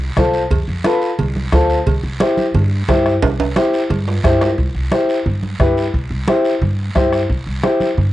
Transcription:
Already playing: upright bass C2
0.17 upright bass C2, upright piano F4 A4 C5, bombo low, bombo rim, cowbell, high conga, low conga, short guiro
0.34 short guiro
0.51 upright bass F2, bombo low, cowbell, high conga, low conga, long guiro
0.68 upright bass F2
0.84 upright piano F4 A4 B4, bombo rim, cowbell, high conga, short guiro
1.02 short guiro
1.19 upright bass C2, cowbell, high conga, low conga, long guiro
1.36 high conga
1.53 upright bass D2, upright piano F4 A4 C5, bombo low, bombo rim, cowbell, high conga, short guiro
1.70 short guiro
1.86 upright bass C2, bombo low, cowbell, high conga, low conga, long guiro
2.03 upright bass C2
2.20 upright piano E4 G4 C5, bombo rim, cowbell, high conga, short guiro
2.37 high conga, short guiro
2.54 upright bass G2, cowbell, high conga, low conga, long guiro
2.88 upright bass G2, upright piano E4 G4 C5, bombo low, bombo rim, cowbell, high conga, low conga, low timbale, short guiro
3.06 bombo rim, short guiro
3.22 upright bass C2, bombo low, cowbell, high conga, high timbale, long guiro
3.39 upright bass C2, high timbale
3.56 upright piano E4 G4 C5, bombo rim, cowbell, high conga, short guiro
3.73 short guiro
3.90 upright bass G2, cowbell, high conga, low conga, long guiro
4.08 low timbale
4.24 upright bass G2, upright piano E4 G4 C5, bombo low, bombo rim, cowbell, high conga, short guiro
4.41 bombo rim, low timbale, short guiro
4.58 upright bass C2, bombo low, high conga, long guiro
4.75 upright bass C2
4.91 upright piano E4 G4 C5, bombo rim, high conga, short guiro
5.09 short guiro
5.26 upright bass G2, high conga, low conga, long guiro
5.43 high conga
5.60 upright bass G2, upright piano E4 G4 B4, bombo low, bombo rim, high conga, low conga, short guiro
5.77 short guiro
5.93 upright bass C2, bombo low, high conga, long guiro
6.10 upright bass C2
6.28 upright piano E4 G4 C5, bombo rim, high conga, short guiro
6.45 short guiro
6.61 upright bass G2, high conga, low conga, long guiro
6.95 upright bass G2, upright piano E4 G4 C5, bombo low, bombo rim, high conga, short guiro
7.13 bombo rim, short guiro
7.29 upright bass C2, bombo low, high conga, long guiro
7.47 upright bass C2
7.63 upright piano E4 G4 C5, bombo rim, high conga, short guiro
7.80 high conga, short guiro
7.97 upright bass G2, high conga, low conga, long guiro

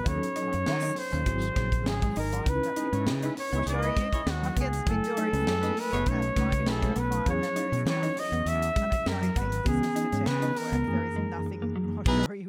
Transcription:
0.06 fretless electric bass D#2, tine electric piano F#3 C#4 D#4 A4, flugelhorn C#5, kick, closed hi-hat
0.22 muted clean electric guitar stroke, closed hi-hat
0.36 clean electric guitar D#4, closed hi-hat
0.52 fretless electric bass F#2, clean electric guitar C#4, closed hi-hat
0.66 fretless electric bass D#3, snare
0.82 clean electric guitar D#4, closed hi-hat
0.96 flugelhorn C5, muted clean electric guitar stroke, open hi-hat
1.12 fretless electric bass D#2, clean electric guitar C#4, closed hi-hat
1.26 fretless electric bass G#1, tine electric piano F#3 C4 E4 G#4, kick, closed hi-hat
1.41 closed hi-hat
1.56 fretless electric bass A#1, clean electric guitar C4, kick, snare, closed hi-hat
1.72 kick, closed hi-hat
1.86 fretless electric bass G#1, flugelhorn G#4, muted clean electric guitar stroke, snare
2.02 clean electric guitar G#3, kick, closed hi-hat
2.16 fretless electric bass G#1, clean electric guitar D#4, flugelhorn A#4, open hi-hat
2.32 closed hi-hat
2.45 fretless electric bass C#2, tine electric piano C#4 D#4 E4 B4, flugelhorn B4, kick, closed hi-hat
2.63 muted clean electric guitar stroke, closed hi-hat
2.76 horn section E3 D#4 G#4, clean electric guitar D#4, closed hi-hat
2.92 fretless electric bass G#2, horn section G#3 E4 C#5, clean electric guitar C#4, closed hi-hat
3.06 fretless electric bass C#3, horn section E3 D#4 G#4, snare
3.22 horn section G#3 E4 B4, clean electric guitar D#4, closed hi-hat
3.37 flugelhorn C#5, muted clean electric guitar stroke, open hi-hat
3.52 fretless electric bass C#2, horn section G#3 E4 C#5, clean electric guitar B3, closed hi-hat
3.64 fretless electric bass C#2, horn section E3 D#4 G#4, closed hi-hat
3.69 flugelhorn D#5
3.82 horn section G#3 E4 B4, closed hi-hat
3.96 clean electric guitar G#3, kick, snare, closed hi-hat
4.12 horn section G#3 E4 C#5, kick, closed hi-hat
4.26 fretless electric bass D#2, flugelhorn F#4, muted clean electric guitar stroke, snare
4.42 clean electric guitar F#3, closed hi-hat
4.56 fretless electric bass C#2, clean electric guitar B3, kick, closed hi-hat
4.60 flugelhorn G#4
4.73 closed hi-hat
4.86 fretless electric bass F#1, tine electric piano F#3 A3 E4 G#5, kick, closed hi-hat
4.90 flugelhorn A4
5.03 muted clean electric guitar stroke, closed hi-hat
5.16 horn section E3 C#4 A4, clean electric guitar D#4, closed hi-hat
5.31 fretless electric bass C#2, horn section B3 G#4 B4, clean electric guitar C#4, closed hi-hat
5.44 fretless electric bass F#2, horn section E3 C#4 G#4, snare
5.60 horn section B3 G#4 B4, clean electric guitar D#4, closed hi-hat
5.77 flugelhorn B4, muted clean electric guitar stroke, open hi-hat
5.91 fretless electric bass F#1, horn section A3 G#4 C#5, clean electric guitar B3, closed hi-hat
6.05 fretless electric bass B1, tine electric piano A3 C#4 D#4 B4, kick, closed hi-hat
6.10 flugelhorn C#5
6.22 closed hi-hat
6.35 fretless electric bass C#2, horn section F#3 D#4 B4, clean electric guitar A3, kick, snare, closed hi-hat
6.52 kick, closed hi-hat
6.66 fretless electric bass B1, horn section A3 E4 G#4, flugelhorn A4, muted clean electric guitar stroke, snare
6.82 clean electric guitar G#3, kick, closed hi-hat
6.95 fretless electric bass B1, clean electric guitar B3, flugelhorn B4, closed hi-hat
7.12 closed hi-hat
7.26 fretless electric bass E2, tine electric piano F#3 C#4 E4 G#4, kick, closed hi-hat
7.30 flugelhorn C#5
7.42 muted clean electric guitar stroke, snare, closed hi-hat
7.56 clean electric guitar D#4, closed hi-hat
7.72 fretless electric bass B2, clean electric guitar C#4, closed hi-hat
7.85 fretless electric bass E3, flugelhorn C#5, snare
8.03 clean electric guitar D#4, closed hi-hat
8.16 flugelhorn D#5, muted clean electric guitar stroke, open hi-hat
8.32 fretless electric bass E2, clean electric guitar B3, closed hi-hat
8.46 fretless electric bass E2, flugelhorn E5, closed hi-hat
8.62 closed hi-hat
8.76 clean electric guitar G#3, kick, closed hi-hat
8.92 kick, closed hi-hat
9.06 fretless electric bass F#2, flugelhorn A#4, muted clean electric guitar stroke, snare
9.22 clean electric guitar F#3, closed hi-hat
9.36 fretless electric bass G#1, clean electric guitar B3, flugelhorn B4, kick, closed hi-hat
9.52 closed hi-hat
9.64 fretless electric bass C#2, tine electric piano E3 B3 C#4 G#4, flugelhorn G#4, kick, closed hi-hat
9.83 muted clean electric guitar stroke, snare, closed hi-hat
9.96 clean electric guitar D#4, closed hi-hat
10.12 fretless electric bass G#2, clean electric guitar C#4, closed hi-hat
10.26 fretless electric bass C#3, flugelhorn B4, snare
10.42 clean electric guitar D#4, closed hi-hat
10.56 flugelhorn A#4, muted clean electric guitar stroke, open hi-hat
10.72 fretless electric bass C#2, clean electric guitar B3, closed hi-hat
10.85 tine electric piano F#2 E3 A3 D#4 G#4
10.93 tine electric piano A#3
11.16 clean electric guitar G#3
11.46 muted clean electric guitar stroke
11.62 clean electric guitar A#3
11.76 clean electric guitar F#3
12.06 fretless electric bass B1, tine electric piano F#3 B3 D#4 A#5, horn section G#3 E4 G#4, flugelhorn B4, kick, crash
12.22 muted clean electric guitar stroke, snare, closed hi-hat

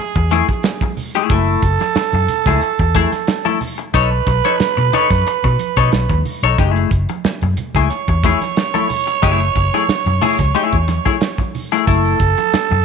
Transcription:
Already playing: tenor saxophone G#4
0.16 fingered electric bass E2, muted clean electric guitar stroke, kick, closed hi-hat, muted conga
0.31 clean electric guitar A3 E4 G#4, snare, closed hi-hat, high conga
0.48 muted clean electric guitar stroke, kick, closed hi-hat, high conga
0.63 muted clean electric guitar stroke, snare, closed hi-hat, muted conga
0.81 muted clean electric guitar stroke, kick, closed hi-hat, muted conga, high conga
0.97 open hi-hat, low conga
1.15 clean electric guitar A3 E4 G#4, snare, closed hi-hat
1.30 fingered electric bass F#1, clean electric guitar A3 E4, tenor saxophone A4, kick, closed hi-hat
1.47 muted conga
1.62 fingered electric bass F#1, kick, closed hi-hat
1.80 muted clean electric guitar stroke, snare, closed hi-hat, high conga
1.95 muted fingered electric bass stroke, muted clean electric guitar stroke, snare, closed hi-hat
2.12 fingered electric bass F#2, muted clean electric guitar stroke, closed hi-hat, muted conga, low conga
2.28 closed hi-hat, low conga
2.45 fingered electric bass C#2, clean electric guitar A3 E4 G#4, kick, snare, closed hi-hat, high conga
2.61 muted clean electric guitar stroke, closed hi-hat, muted conga
2.79 fingered electric bass E2, muted clean electric guitar stroke, kick, closed hi-hat
2.95 clean electric guitar A3 E4 G#4, kick, closed hi-hat, high conga
3.12 muted clean electric guitar stroke, snare, closed hi-hat, high conga
3.27 muted clean electric guitar stroke, snare, closed hi-hat, muted conga
3.45 clean electric guitar A3 E4 A4, closed hi-hat, muted conga, high conga
3.61 muted clean electric guitar stroke, open hi-hat, low conga
3.78 muted clean electric guitar stroke, closed hi-hat
3.94 fingered electric bass B1, clean electric guitar D#4 A4 C#5, tenor saxophone B4, kick, closed hi-hat
4.11 muted clean electric guitar stroke, muted conga
4.27 fingered electric bass B1, muted clean electric guitar stroke, kick, closed hi-hat
4.44 clean electric guitar D#4 A4 C#5, snare, closed hi-hat, high conga
4.60 muted fingered electric bass stroke, snare, closed hi-hat
4.77 fingered electric bass B2, muted clean electric guitar stroke, closed hi-hat, low conga
4.93 clean electric guitar D#4 A4 C#5, closed hi-hat, low conga
5.10 fingered electric bass F#2, muted clean electric guitar stroke, kick, snare, closed hi-hat, high conga
5.26 muted clean electric guitar stroke, closed hi-hat
5.44 fingered electric bass B2, muted clean electric guitar stroke, kick, closed hi-hat, muted conga
5.59 closed hi-hat, high conga
5.76 fingered electric bass B2, clean electric guitar D#4 A4 C#5, kick, closed hi-hat, high conga
5.92 fingered electric bass B1, muted clean electric guitar stroke, snare, closed hi-hat, muted conga
6.09 fingered electric bass D#2, muted clean electric guitar stroke, kick, closed hi-hat, high conga
6.25 open hi-hat, low conga
6.43 fingered electric bass B1, clean electric guitar D#4 A4 C#5, snare, closed hi-hat
6.58 fingered electric bass F#1, clean electric guitar G#3 D#4 G4, kick, closed hi-hat, muted conga
6.71 clean electric guitar A3 E4 G#4
6.76 closed hi-hat, muted conga
6.91 fingered electric bass F#1, kick, closed hi-hat
7.09 muted clean electric guitar stroke, closed hi-hat, high conga
7.25 muted fingered electric bass stroke, muted clean electric guitar stroke, snare, closed hi-hat
7.42 fingered electric bass F#2, muted clean electric guitar stroke, closed hi-hat, muted conga, low conga
7.57 closed hi-hat, low conga
7.74 fingered electric bass C#2, clean electric guitar A3 E4 G#4, kick, snare, closed hi-hat, high conga
7.90 tenor saxophone C#5, muted fingered electric bass stroke, muted clean electric guitar stroke, closed hi-hat
8.08 fingered electric bass E2, muted clean electric guitar stroke, kick, closed hi-hat, muted conga
8.24 clean electric guitar A3 E4 G#4, kick, closed hi-hat, high conga
8.41 muted clean electric guitar stroke, snare, closed hi-hat, high conga
8.57 muted clean electric guitar stroke, snare, closed hi-hat, muted conga
8.74 clean electric guitar A3 E4 A4, muted conga, high conga
8.89 muted clean electric guitar stroke, open hi-hat, low conga
9.07 muted clean electric guitar stroke, closed hi-hat
9.22 fingered electric bass F#1, clean electric guitar A3 E4 G#4, kick, closed hi-hat
9.40 muted clean electric guitar stroke, closed hi-hat
9.55 fingered electric bass F#1, muted clean electric guitar stroke, kick, closed hi-hat
9.74 clean electric guitar A3 E4 G#4, snare, closed hi-hat, high conga
9.88 muted fingered electric bass stroke, snare, closed hi-hat
10.06 fingered electric bass F#2, muted clean electric guitar stroke, closed hi-hat, muted conga, low conga
10.21 clean electric guitar A3 E4 G#4, open hi-hat, low conga
10.39 fingered electric bass C#2, muted clean electric guitar stroke, kick, snare, closed hi-hat, high conga
10.55 clean electric guitar A3 E4 G#4, muted fingered electric bass stroke, closed hi-hat
10.72 fingered electric bass E2, kick, closed hi-hat
10.88 muted clean electric guitar stroke, snare, closed hi-hat, high conga
11.05 clean electric guitar A3 E4 G#4, kick, closed hi-hat, high conga
11.21 muted clean electric guitar stroke, snare, closed hi-hat
11.38 muted clean electric guitar stroke, kick, closed hi-hat, high conga
11.55 open hi-hat, low conga
11.72 clean electric guitar A3 E4 G#4, snare, closed hi-hat
11.87 fingered electric bass F#1, clean electric guitar A3 E4, tenor saxophone A4, kick, closed hi-hat
12.05 closed hi-hat, muted conga
12.20 fingered electric bass F#1, kick, closed hi-hat
12.38 muted clean electric guitar stroke, closed hi-hat, high conga
12.53 muted fingered electric bass stroke, muted clean electric guitar stroke, snare, closed hi-hat
12.70 fingered electric bass F#2, muted clean electric guitar stroke, closed hi-hat, muted conga, low conga

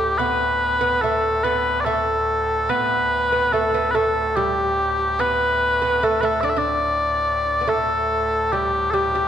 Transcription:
Already playing: pipe organ D2 A2, bagpipes G4
0.18 lute B3, bagpipes B4
0.81 lute B3
1.01 lute A3, bagpipes A4
1.44 lute B3, bagpipes B4
1.80 bagpipes D5
1.85 lute A3, bagpipes A4
2.69 pipe organ D2 A2, lute B3, bagpipes B4
3.32 lute B3
3.53 lute A3, bagpipes A4
3.74 lute B3
3.91 lute A3, bagpipes B4
3.95 bagpipes A4
4.36 lute G3, bagpipes G4
5.19 lute B3, bagpipes B4
5.82 lute B3
6.03 lute A3, bagpipes A4
6.21 lute A3, bagpipes B4
6.25 bagpipes A4
6.41 lute D4, bagpipes D5 E5
6.49 bagpipes E5
6.56 lute D4, bagpipes D5
7.61 lute B3
7.67 pipe organ D2 A2, lute A3, bagpipes A4
8.52 lute G3, bagpipes G4
8.91 lute G3, bagpipes G4 A4
9.15 lute G3

